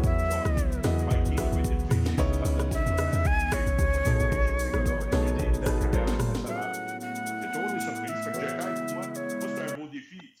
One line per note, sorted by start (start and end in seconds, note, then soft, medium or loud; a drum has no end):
0.00 0.41 E2 loud
0.00 4.02 C#3 medium
0.00 0.63 E3 medium
0.00 2.14 F#3 medium
0.00 0.63 B3 medium
0.00 4.02 B3 medium
0.00 2.14 E4 loud
0.00 0.64 F#4 medium
0.00 0.64 G#4 medium
0.00 0.64 C#5 medium
0.00 kick loud
0.00 shaker medium
0.05 0.81 E5 loud
0.19 shaker medium
0.31 open hi-hat soft
0.31 shaker medium
0.45 0.80 C#2 medium
0.45 cross-stick medium
0.45 shaker medium
0.57 kick medium
0.57 shaker medium
0.72 shaker medium
0.84 1.08 E2 loud
0.84 1.28 E3 medium
0.84 1.28 B3 medium
0.84 1.28 F#4 medium
0.84 1.29 G#4 medium
0.84 1.29 D#5 loud
0.84 cross-stick loud
0.84 snare medium
0.84 open hi-hat medium
0.84 shaker medium
0.99 shaker medium
1.11 1.24 E2 loud
1.11 kick loud
1.11 shaker medium
1.25 1.49 C#2 medium
1.25 shaker medium
1.38 2.03 E3 medium
1.38 2.03 B3 medium
1.38 2.03 F#4 medium
1.38 2.04 G#4 medium
1.38 2.04 E5 medium
1.38 kick loud
1.38 cross-stick loud
1.38 open hi-hat medium
1.38 shaker loud
1.52 1.87 C#2 loud
1.52 shaker medium
1.64 kick loud
1.64 shaker medium
1.79 shaker medium
1.91 2.15 E2 loud
1.91 cross-stick medium
1.91 mid tom loud
1.91 open hi-hat medium
1.91 shaker loud
2.06 snare medium
2.06 shaker medium
2.18 2.42 C#2 loud
2.18 2.83 C#3 loud
2.18 4.04 E3 medium
2.18 2.84 B3 loud
2.18 4.04 C#4 loud
2.18 2.84 D#4 loud
2.18 2.84 E4 loud
2.18 2.84 C#5 loud
2.18 kick loud
2.18 shaker medium
2.33 shaker medium
2.45 2.82 C#2 loud
2.45 open hi-hat soft
2.45 shaker medium
2.60 cross-stick medium
2.60 shaker medium
2.71 3.28 E5 loud
2.71 kick medium
2.71 shaker medium
2.86 3.10 E2 medium
2.86 shaker medium
2.98 3.85 C#3 medium
2.98 3.85 B3 medium
2.98 3.85 D#4 medium
2.98 3.85 E4 medium
2.98 3.85 D#5 medium
2.98 cross-stick loud
2.98 open hi-hat medium
2.98 shaker medium
3.13 3.27 E2 loud
3.13 shaker medium
3.25 3.62 C#2 loud
3.25 3.55 G#5 loud
3.25 kick loud
3.25 shaker medium
3.40 shaker medium
3.52 5.94 C#5 loud
3.52 kick loud
3.52 cross-stick loud
3.52 open hi-hat medium
3.52 shaker loud
3.67 3.77 B1 loud
3.67 shaker medium
3.79 4.03 C#2 loud
3.79 kick loud
3.79 shaker medium
3.93 shaker medium
4.05 4.19 B1 loud
4.05 4.92 B2 medium
4.05 5.91 C#3 medium
4.05 5.91 F#3 medium
4.05 6.44 B3 medium
4.05 4.92 B3 medium
4.05 5.91 D#4 medium
4.05 4.92 D#4 medium
4.05 4.92 G#4 medium
4.05 4.92 A4 medium
4.05 4.93 C#5 medium
4.05 mid tom loud
4.05 open hi-hat medium
4.05 shaker loud
4.20 4.31 A1 loud
4.20 shaker medium
4.32 4.69 B1 loud
4.32 kick loud
4.32 shaker medium
4.47 shaker medium
4.59 open hi-hat soft
4.59 shaker medium
4.74 5.08 A1 medium
4.74 cross-stick medium
4.74 shaker medium
4.86 kick medium
4.86 shaker medium
5.01 shaker medium
5.12 5.36 B1 medium
5.12 5.57 B2 medium
5.12 5.57 B3 medium
5.12 5.57 D#4 medium
5.12 5.57 G#4 medium
5.12 5.57 A4 medium
5.12 5.57 C#5 loud
5.12 cross-stick medium
5.12 snare medium
5.12 open hi-hat medium
5.12 shaker medium
5.27 shaker medium
5.39 5.56 B1 loud
5.39 kick loud
5.39 shaker medium
5.54 5.78 A1 loud
5.54 shaker medium
5.66 5.93 B2 medium
5.66 5.93 B3 medium
5.66 5.93 D#4 medium
5.66 5.93 G#4 medium
5.66 5.92 A4 medium
5.66 5.94 B4 medium
5.66 kick loud
5.66 cross-stick loud
5.66 open hi-hat medium
5.66 shaker loud
5.81 6.21 A1 loud
5.81 shaker medium
5.93 6.37 G3 loud
5.93 6.37 F4 medium
5.93 6.37 A4 medium
5.93 6.38 A#4 medium
5.93 6.38 C5 loud
5.93 kick loud
5.93 shaker medium
6.07 snare medium
6.07 shaker medium
6.20 6.44 G1 loud
6.20 cross-stick medium
6.20 mid tom loud
6.20 open hi-hat medium
6.20 shaker loud
6.34 snare medium
6.34 shaker medium
6.46 8.32 A2 medium
6.46 8.30 F#3 medium
6.46 8.32 A3 medium
6.46 8.32 B3 medium
6.46 8.30 C#4 medium
6.46 9.75 E4 medium
6.46 8.31 E4 medium
6.46 8.31 G#4 medium
6.46 8.31 A4 medium
6.46 8.31 B4 medium
6.46 6.97 F#5 loud
6.46 shaker medium
6.62 shaker medium
6.74 shaker medium
6.88 shaker soft
7.01 8.11 F#5 loud
7.01 shaker medium
7.15 shaker medium
7.27 shaker medium
7.41 shaker medium
7.54 shaker medium
7.68 shaker medium
7.80 shaker loud
7.95 shaker medium
8.07 8.62 E5 medium
8.07 shaker medium
8.22 shaker soft
8.33 9.75 C#3 medium
8.33 9.75 E3 medium
8.33 9.75 G#3 medium
8.33 9.75 B3 medium
8.33 9.75 F#4 medium
8.33 9.75 G#4 medium
8.33 9.75 C#5 medium
8.33 shaker medium
8.49 shaker medium
8.61 9.18 E5 medium
8.61 shaker medium
8.76 shaker medium
8.88 shaker medium
9.03 shaker medium
9.15 9.75 C#5 medium
9.15 shaker medium
9.29 shaker medium
9.41 shaker medium
9.56 shaker medium
9.68 shaker medium